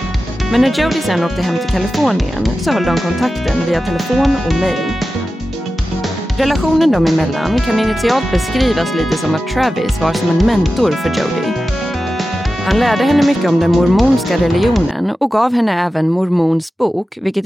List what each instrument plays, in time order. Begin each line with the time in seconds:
Already playing: fm electric piano E3 F#3 G#3 B3 F#4, tenor saxophone F#4
0.01 fretless electric bass F#1, clean electric guitar F#3, closed hi-hat
0.14 fretless electric bass A#1, muted clean electric guitar stroke, kick, open hi-hat
0.27 fretless electric bass A1, clean electric guitar G#3, closed hi-hat
0.39 fretless electric bass G#1, fm electric piano D#3 F#3 G#3 B3 F#4, tenor saxophone F#4, kick, closed hi-hat
0.53 muted clean electric guitar stroke, closed hi-hat
0.66 clean electric guitar C#4, tenor saxophone D#4, closed hi-hat
0.73 tenor saxophone C#4
0.78 fretless electric bass G#1, clean electric guitar B3, tenor saxophone D#4, closed hi-hat
0.91 muted clean electric guitar stroke, snare, tambourine
1.04 fretless electric bass G#2, clean electric guitar B3, closed hi-hat
1.17 clean electric guitar G#3, tenor saxophone C#4, closed hi-hat
1.30 fretless electric bass G#1, closed hi-hat
1.43 tenor saxophone B3, closed hi-hat
1.56 clean electric guitar B3, closed hi-hat
1.68 fretless electric bass G#1, muted clean electric guitar stroke, kick, closed hi-hat
1.81 clean electric guitar G#3, closed hi-hat
1.94 fretless electric bass G#2, snare, tambourine
2.07 clean electric guitar F#3, closed hi-hat
2.20 fretless electric bass G#1, muted clean electric guitar stroke, kick, open hi-hat
2.32 fretless electric bass F1, clean electric guitar G#3, closed hi-hat
2.44 fretless electric bass E1, fm electric piano E3 F#3 G#3 B3 F#4, kick, closed hi-hat
2.58 muted clean electric guitar stroke, closed hi-hat
2.71 clean electric guitar C#4, tenor saxophone E4, closed hi-hat
2.84 fretless electric bass E1, clean electric guitar B3, closed hi-hat
2.97 muted clean electric guitar stroke, snare, tambourine
3.09 fretless electric bass E2, clean electric guitar B3, closed hi-hat
3.22 clean electric guitar G#3, tenor saxophone D#4, closed hi-hat
3.35 fretless electric bass B1, closed hi-hat
3.48 tenor saxophone C#4, kick, closed hi-hat
3.61 clean electric guitar B3, closed hi-hat
3.67 tenor saxophone C#4
3.73 fretless electric bass E1, tenor saxophone B3, muted clean electric guitar stroke, closed hi-hat
3.86 clean electric guitar G#3, closed hi-hat
3.99 snare, tambourine
4.12 fretless electric bass G#1, clean electric guitar F#3, closed hi-hat
4.25 fretless electric bass G#1, muted clean electric guitar stroke, kick, open hi-hat
4.38 fretless electric bass G1, clean electric guitar G#3, closed hi-hat
4.49 fretless electric bass F#1, fm electric piano E3 F#3 A#3 C#4 F#4, tenor saxophone F#4, kick, closed hi-hat
4.63 muted clean electric guitar stroke, closed hi-hat
4.76 clean electric guitar C#4, analog polysynth E4 F#4 A#4, closed hi-hat
4.89 fretless electric bass F#1, clean electric guitar A#3, closed hi-hat
5.01 muted fretless electric bass stroke, muted clean electric guitar stroke, snare, tambourine
5.14 fretless electric bass F#2, clean electric guitar A#3, analog polysynth E4 F#4 A#4, closed hi-hat
5.27 clean electric guitar G#3, closed hi-hat
5.40 fretless electric bass F#1, closed hi-hat
5.53 analog polysynth E4 F#4 A#4, closed hi-hat
5.66 clean electric guitar F#3, closed hi-hat
5.78 fretless electric bass F#1, muted clean electric guitar stroke, kick, closed hi-hat
5.91 clean electric guitar F#3, analog polysynth E4 F#4 A#4, closed hi-hat
6.04 fretless electric bass F#2, fm electric piano A#5, snare, tambourine
6.17 clean electric guitar G#3, closed hi-hat
6.30 fretless electric bass G#1, fm electric piano F#5, muted clean electric guitar stroke, kick, open hi-hat
6.42 fretless electric bass F1, clean electric guitar A#3, closed hi-hat
6.54 fretless electric bass E1, fm electric piano E3 F#3 G#3 B3 F#4, analog synth pad F#4 E5 G#5 B5, kick, closed hi-hat
6.68 muted clean electric guitar stroke, closed hi-hat
6.81 clean electric guitar C#4, closed hi-hat
6.94 fretless electric bass E1, clean electric guitar B3, closed hi-hat
7.06 muted clean electric guitar stroke, snare, tambourine
7.19 fretless electric bass E2, clean electric guitar B3, closed hi-hat
7.32 clean electric guitar G#3, tenor saxophone D#4, closed hi-hat
7.45 fretless electric bass B1, closed hi-hat
7.58 tenor saxophone E4, kick, closed hi-hat
7.71 clean electric guitar B3, closed hi-hat
7.84 fretless electric bass E1, muted clean electric guitar stroke, closed hi-hat
7.96 clean electric guitar G#3, closed hi-hat
8.03 tenor saxophone G#4
8.09 tenor saxophone F#4, snare, tambourine
8.22 fretless electric bass F#1, clean electric guitar F#3, closed hi-hat
8.35 fretless electric bass A#1, muted clean electric guitar stroke, kick, open hi-hat
8.48 fretless electric bass A1, clean electric guitar G#3, closed hi-hat
8.59 fretless electric bass G#1, fm electric piano D#3 F#3 G#3 B3 F#4, analog synth pad F#4 D#5, tenor saxophone G#4, kick, closed hi-hat
8.73 muted clean electric guitar stroke, closed hi-hat
8.86 clean electric guitar C#4, closed hi-hat
8.99 fretless electric bass G#1, clean electric guitar B3, closed hi-hat
9.11 muted clean electric guitar stroke, snare, tambourine
9.24 fretless electric bass G#2, clean electric guitar B3, closed hi-hat
9.37 clean electric guitar G#3, closed hi-hat
9.50 fretless electric bass G#1, closed hi-hat
9.63 closed hi-hat
9.76 clean electric guitar B3, closed hi-hat
9.89 fretless electric bass G#1, muted clean electric guitar stroke, kick, closed hi-hat
10.02 clean electric guitar G#3, closed hi-hat
10.14 fretless electric bass G#2, fm electric piano F#4 B4, snare, tambourine
10.27 clean electric guitar F#3, closed hi-hat
10.40 fretless electric bass G#1, fm electric piano D#4 G#4, muted clean electric guitar stroke, kick, open hi-hat
10.53 fretless electric bass F1, clean electric guitar G#3, fm electric piano C#4 F#4, closed hi-hat
10.64 fretless electric bass E2, fm electric piano E3 F#3 G#3 B3 F#4, analog synth pad E5, kick, closed hi-hat
10.78 muted clean electric guitar stroke, closed hi-hat
10.91 clean electric guitar C#4, tenor saxophone E4, closed hi-hat
11.04 fretless electric bass E2, clean electric guitar B3, closed hi-hat
11.17 muted clean electric guitar stroke, muted fretless electric bass stroke, snare, tambourine
11.30 fretless electric bass E3, clean electric guitar B3, closed hi-hat
11.43 clean electric guitar G#3, tenor saxophone D#4, closed hi-hat
11.55 fretless electric bass B2, closed hi-hat
11.68 tenor saxophone C#4, kick, closed hi-hat
11.81 clean electric guitar B3, closed hi-hat
11.94 fretless electric bass E2, tenor saxophone B3, muted clean electric guitar stroke, closed hi-hat
12.07 clean electric guitar G#3, closed hi-hat
12.19 snare, tambourine
12.32 fretless electric bass F#2, clean electric guitar F#3, closed hi-hat
12.45 fretless electric bass G#2, tenor saxophone F#4, muted clean electric guitar stroke, kick, open hi-hat
12.58 fretless electric bass G2, clean electric guitar G#3, closed hi-hat
12.70 fretless electric bass F#2, fm electric piano E3 F#3 A#3 C#4 F#4, analog synth pad A#5 C#6, kick, closed hi-hat
12.83 muted clean electric guitar stroke, closed hi-hat
12.96 clean electric guitar C#4, analog polysynth E4 F#4 A#4, closed hi-hat
13.09 fretless electric bass F#2, clean electric guitar A#3, closed hi-hat
13.22 muted fretless electric bass stroke, muted clean electric guitar stroke, snare, tambourine
13.35 fretless electric bass F#3, clean electric guitar A#3, analog polysynth E4 F#4 A#4, closed hi-hat
13.48 clean electric guitar G#3, closed hi-hat
13.61 fretless electric bass F#2, closed hi-hat
13.72 fretless electric bass B1, fm electric piano D#3 F#3 A#3 B3 F4, analog polysynth D#4 F#4 A#4, analog synth pad D#5 B5, closed hi-hat
13.81 fm electric piano F#4
13.86 clean electric guitar A#3, closed hi-hat
13.99 fretless electric bass A#2, muted clean electric guitar stroke, kick, closed hi-hat
14.12 clean electric guitar G#3, analog polysynth D#4 F#4 A#4, closed hi-hat
14.25 muted fretless electric bass stroke, snare
14.38 fretless electric bass B1, clean electric guitar F#3
14.50 fretless electric bass B2, muted clean electric guitar stroke, mid tom
14.63 clean electric guitar G#3, floor tom
14.75 fretless electric bass E2, fm electric piano F#3 B3 E4 G#4, clean electric guitar G#3, analog synth pad G#4 E5 F#5 B5, kick, closed hi-hat